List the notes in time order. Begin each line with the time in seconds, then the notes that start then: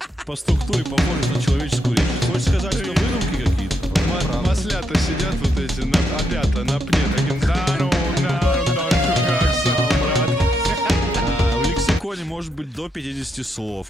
0.48 B1 C#3, kick, closed hi-hat
0.61 B3, closed hi-hat
0.73 B2 C#3, closed hi-hat
0.86 C#4, closed hi-hat
0.98 B1 C#3, kick, snare, closed hi-hat
1.10 B3, closed hi-hat
1.23 B2 C#3, closed hi-hat
1.35 B2 C#4, closed hi-hat
1.47 B1 C#3, kick, closed hi-hat
1.60 B3, closed hi-hat
1.72 B2 C#3, closed hi-hat
1.85 B2 C#4, closed hi-hat
1.97 B1 C#3, kick, snare, closed hi-hat
2.10 B3, closed hi-hat
2.22 B2 C#3, closed hi-hat
2.34 B2 C#4, closed hi-hat
2.47 F#2 C#3, kick, closed hi-hat
2.59 A#3, closed hi-hat
2.72 F#1 C#3, closed hi-hat
2.84 C#4, closed hi-hat
2.96 F#2 C#3, kick, snare, closed hi-hat
3.09 A#3, closed hi-hat
3.21 F#1 C#3, closed hi-hat
3.33 F#1 C#4, closed hi-hat
3.46 F#2 C#3, kick, closed hi-hat
3.58 A#3, closed hi-hat
3.71 F#1 C#3, closed hi-hat
3.83 F#1 C#4, closed hi-hat
3.95 F#2 C#3, kick, snare, closed hi-hat
4.08 A#3, closed hi-hat
4.20 F#1 C#3, closed hi-hat
4.33 F#1 C#4, closed hi-hat
4.45 D#2 C#3, kick, closed hi-hat
4.58 F#3, closed hi-hat
4.70 D#1 C#3, closed hi-hat
4.82 A#3, closed hi-hat
4.95 D#2 C#3, kick, snare, closed hi-hat
5.07 F#3, closed hi-hat
5.19 D#1 C#3, closed hi-hat
5.32 D#1 A#3, closed hi-hat
5.44 D#2 C#3, kick, closed hi-hat
5.57 F#3, closed hi-hat
5.69 D#1 C#3, closed hi-hat
5.81 D#1 A#3, closed hi-hat
5.94 D#2 C#3, kick, snare, closed hi-hat
6.06 F#3, closed hi-hat
6.19 D#1 C#3, closed hi-hat
6.31 D#1 A#3, closed hi-hat
6.43 C#2 C#3, kick, closed hi-hat
6.56 G#3, closed hi-hat
6.68 C#3, closed hi-hat
6.80 C#4, closed hi-hat
6.93 C#2 C#3, kick, snare, closed hi-hat
7.05 G#3, closed hi-hat
7.18 C#3, closed hi-hat
7.30 C#3 C#4, closed hi-hat
7.43 C#2 C#3, kick, closed hi-hat
7.55 G#3, snare, closed hi-hat
7.67 C#3, closed hi-hat
7.80 C#3 C#4, closed hi-hat
7.92 C#2 C#3, kick, snare, closed hi-hat
8.04 G#3, closed hi-hat
8.17 C#3, closed hi-hat
8.29 C#3 C#4, closed hi-hat
8.42 B1 C#3 C#5, kick, closed hi-hat
8.54 B3, closed hi-hat
8.66 B2 B3, closed hi-hat
8.79 C#4, closed hi-hat
8.91 B1 C#3 F5, kick, snare, closed hi-hat
9.04 B3, closed hi-hat
9.16 B2 B3 D#5, closed hi-hat
9.28 B2 C#4, closed hi-hat
9.41 B1 C#3, kick, closed hi-hat
9.53 B3, closed hi-hat
9.66 B2 B3, closed hi-hat
9.78 B2 C#4, closed hi-hat
9.91 B1 C#3 C#5, kick, snare, closed hi-hat
10.03 B3, closed hi-hat
10.15 B2 B3, closed hi-hat
10.28 B2 C#4, closed hi-hat
10.40 F#2 C#3 A#4, kick, closed hi-hat
10.53 A#3, closed hi-hat
10.65 F#1 A#3, closed hi-hat
10.77 C#4, closed hi-hat
10.90 F#2 C#3 G#4, kick, snare, closed hi-hat
11.02 A#3, closed hi-hat
11.14 F#1 A#3 A#4, closed hi-hat
11.27 F#1 C#4, closed hi-hat
11.39 F#2 C#3, kick, closed hi-hat
11.52 A#3, closed hi-hat
11.64 F#1 A#3, closed hi-hat
11.76 F#1 C#4, closed hi-hat
11.89 F#2 C#3, kick, snare, closed hi-hat